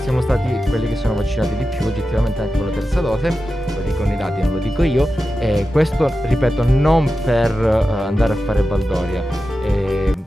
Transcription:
Already playing: G1 G4
0.10 D2 A4, closed hi-hat
0.29 G2 F5, kick, closed hi-hat
0.47 G4 F5, closed hi-hat
0.66 G1 D4 D5, kick, closed hi-hat
0.86 D5, closed hi-hat
1.04 G1 G4, kick, closed hi-hat
1.23 B1, kick, closed hi-hat
1.42 F4 D5, snare, closed hi-hat
1.60 F4, closed hi-hat
1.80 B4, snare, closed hi-hat
1.99 A4, closed hi-hat
2.17 G1 D5, kick, closed hi-hat
2.36 G4, closed hi-hat
2.54 G1 D4 D5, kick, closed hi-hat
2.73 C5, closed hi-hat
2.92 G1 G4 B4, kick, closed hi-hat
3.11 G1, snare, closed hi-hat
3.29 F4 A4, snare, closed hi-hat
3.48 F4 B4, closed hi-hat
3.67 B4, snare, closed hi-hat
3.85 D2 A4, kick, snare, closed hi-hat
4.05 G2 F5, kick, closed hi-hat
4.23 G4 F5, closed hi-hat
4.42 G1 D4 D5, kick, closed hi-hat
4.62 D5, closed hi-hat
4.80 G1 G4, kick, closed hi-hat
4.99 B1, kick, snare, closed hi-hat
5.18 F4 D5, snare, closed hi-hat
5.36 F4, closed hi-hat
5.55 snare, closed hi-hat
5.74 A4, closed hi-hat
5.93 G1 F5, kick, closed hi-hat
6.11 G4 F5, closed hi-hat
6.30 G1 D4 D5, kick, closed hi-hat
6.50 D5, closed hi-hat
6.68 G1 G4, kick, closed hi-hat
6.87 G1, kick, closed hi-hat
7.06 F4 D5, snare, closed hi-hat
7.24 F4, closed hi-hat
7.44 snare, closed hi-hat
7.62 D2 A4, closed hi-hat
7.81 G2 D5, kick, closed hi-hat
7.99 G4 D5, closed hi-hat
8.18 G1 D4 B4, kick, closed hi-hat
8.37 B4, closed hi-hat
8.55 G1 G4, kick, snare, closed hi-hat
8.75 B1, kick, closed hi-hat
8.93 F4 B4, snare, closed hi-hat
9.12 F4, closed hi-hat
9.30 G4, snare, closed hi-hat
9.49 A4, closed hi-hat
9.69 G1, kick, closed hi-hat
9.87 G4, closed hi-hat
10.07 G1 D4, kick, closed hi-hat

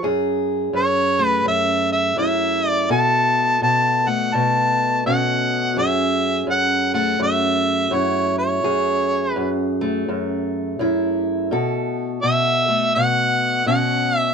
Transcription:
0.03 F#2 G#4
0.73 F#2 C#5
1.19 A3
1.26 B4
1.45 F#2 E5
1.93 E5
2.17 F#2 E4 E5
2.69 D5
2.89 B2 A4 A5
3.62 B2 A5
4.07 A3 F#5
4.34 B2 A5
5.06 B2 C#4 F#5
5.77 F#2 G#4 E5
6.47 F#2 F#5
6.94 A3 F#5
7.20 F#2 E5
7.91 F#2 E4 C#5
8.39 C#5
8.64 F#2 G#4
9.32 B4
9.36 F#2
9.81 A3
10.09 F#2
10.79 F#2 E4
11.51 B2 A4
12.23 B2 E5
12.69 A3
12.95 B2 F#5
13.66 B2 C#4 F#5
14.18 E5

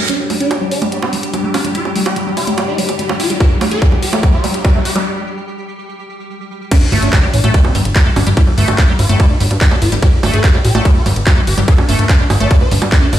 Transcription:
Already playing: C4 C5 A5
0.09 G3 D4 G4, closed hi-hat, riser
0.18 G3 G4
0.30 G3 A3, open hi-hat, high bongo
0.40 D4, closed hi-hat
0.51 G3 G5, closed hi-hat, high bongo
0.61 G3
0.71 D4, open hi-hat
0.78 G3 A3 D5, closed hi-hat, high bongo
0.92 G3, closed hi-hat
1.02 C4, high bongo
1.13 G3, open hi-hat
1.23 closed hi-hat
1.34 G3, closed hi-hat, high bongo
1.44 G3 A3
1.54 D4, open hi-hat, high bongo
1.65 G3, closed hi-hat
1.75 G3 F4, closed hi-hat
1.85 G3, high bongo
1.96 G3 A3, open hi-hat
2.06 G4, closed hi-hat, high bongo
2.16 G3, closed hi-hat
2.27 G3
2.37 F4, open hi-hat, high bongo
2.47 G3 A3, closed hi-hat
2.58 G3, closed hi-hat, high bongo
2.68 D#4
2.78 G3, open hi-hat
2.89 closed hi-hat, high bongo
2.99 G3, closed hi-hat
3.09 G3 A3, high bongo
3.20 F4, open hi-hat
3.30 G3, closed hi-hat
3.40 G3 G4, kick, closed hi-hat, high bongo
3.51 G3
3.61 G3 A3, open hi-hat, high bongo
3.71 A4, closed hi-hat
3.82 G3, kick, closed hi-hat
3.92 G3, high bongo
4.03 G4, open hi-hat
4.13 G3 A3, closed hi-hat, high bongo
4.23 G3, kick, closed hi-hat
4.34 F4
4.44 G3, open hi-hat, high bongo
4.54 closed hi-hat
4.65 G3, kick, closed hi-hat, high bongo
4.75 G3 A3
4.85 G4, open hi-hat
4.96 G3, closed hi-hat, high bongo
6.71 G3 D4, kick, closed hi-hat, crash, ride, impact
6.82 G3
6.92 G1 G3 A3, open hi-hat, high bongo
7.03 G1 D4, closed hi-hat
7.13 G3, kick, clap, closed hi-hat, ride, high bongo
7.23 G3
7.34 A1 D4, open hi-hat
7.44 A1 G3 A3, closed hi-hat, high bongo
7.54 G3, kick, closed hi-hat, ride
7.65 C4, high bongo
7.75 G1 G3, open hi-hat
7.85 G1, closed hi-hat
7.96 G3, kick, clap, closed hi-hat, ride, high bongo
8.06 G3 A3
8.16 G1 D4, open hi-hat, high bongo
8.27 G1 G3, closed hi-hat
8.37 G3 F4, kick, closed hi-hat, ride
8.47 G3, high bongo
8.58 G1 G3 A3, open hi-hat
8.68 G1 G4, closed hi-hat, high bongo
8.78 G3, kick, clap, closed hi-hat, ride
8.89 G3
8.99 G1 F4, open hi-hat, high bongo
9.09 G1 G3 A3, closed hi-hat
9.20 G3, kick, closed hi-hat, ride, high bongo
9.30 D#4
9.40 G1 G3, open hi-hat
9.51 G2, closed hi-hat, high bongo
9.61 G3, kick, clap, closed hi-hat, ride
9.71 G3 A3, high bongo
9.82 G1 F4, open hi-hat
9.92 G1 G3, closed hi-hat
10.02 G3 G4, kick, closed hi-hat, ride, high bongo
10.13 G3
10.23 G1 G3 A3, open hi-hat, high bongo
10.34 G1 A4, closed hi-hat
10.44 G3, kick, clap, closed hi-hat, ride
10.54 G3, high bongo
10.65 A1 G4, open hi-hat
10.75 A1 G3 A3, closed hi-hat, high bongo
10.85 G3, kick, closed hi-hat, ride
10.96 F4
11.06 G1 G3, open hi-hat, high bongo
11.16 G1, closed hi-hat
11.27 G3, kick, clap, closed hi-hat, ride, high bongo
11.37 G3 A3
11.47 G1 G4, open hi-hat
11.58 G1 G3, closed hi-hat, high bongo
11.68 G3 A4, kick, closed hi-hat, ride
11.78 D4, high bongo
11.89 G1 A3 D4, open hi-hat
11.99 G1 A#4, closed hi-hat
12.09 G3 D4, kick, clap, closed hi-hat, ride, high bongo
12.20 G3 D4
12.30 G1 A4, open hi-hat, high bongo
12.40 G1 A3 D4, closed hi-hat
12.51 G3 D4, kick, closed hi-hat, ride
12.61 C5, high bongo
12.71 G1 G3 D4, open hi-hat
12.82 G2, closed hi-hat, high bongo
12.92 G3 D4, kick, clap, closed hi-hat, ride
13.02 A3 D4
13.13 G1 D#5, open hi-hat, high bongo

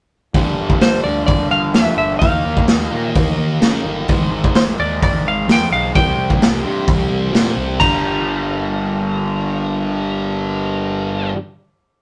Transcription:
0.34 G1 G2 D3 G3 A#3 D4 F4, kick, open hi-hat
0.58 G1
0.70 kick
0.81 G1 C5, snare, open hi-hat
1.04 D2 D3 G3 D5
1.08 G2
1.26 G1 D5, kick, open hi-hat
1.51 G1 F5
1.74 F2 G2 D3 G3 E5, snare, open hi-hat
1.97 G1 E5
2.19 D#2 D#3 F#3 D#4 F5, kick, open hi-hat
2.23 A#3 D#4
2.45 D#2
2.57 kick
2.68 D#2, snare, open hi-hat
2.92 A#2 D#3 A#3 D#4
3.12 D#2 D#5, kick, open hi-hat
3.38 D#2
3.61 C#3 D#3 A#3 D#4, snare, open hi-hat
3.85 G1
4.07 G#1 G#2 D#3 G#3 C4 G#4, kick, open hi-hat
4.32 G#1
4.44 kick
4.55 G#1 C5, snare, open hi-hat
4.77 D#2 G#2 D#3 G#3 D5
5.02 G#1 D5, kick, open hi-hat
5.25 G#1 F5
5.47 F2 G#2 D#3 G#3, snare, open hi-hat
5.52 G5
5.71 B1 F5
5.93 C2 C3 G3 A3 C4 E4 G4 G5, kick, open hi-hat
6.17 C2
6.30 kick
6.41 C2, snare, open hi-hat
6.64 G2 C3 G3 C4
6.87 C2, kick, open hi-hat
7.09 C2
7.31 A#2 C3 G3 C4, snare, open hi-hat
7.56 C2
7.78 G1 G2 D3 A#3 D4 F4 G4 A#5, kick, crash
7.83 G3

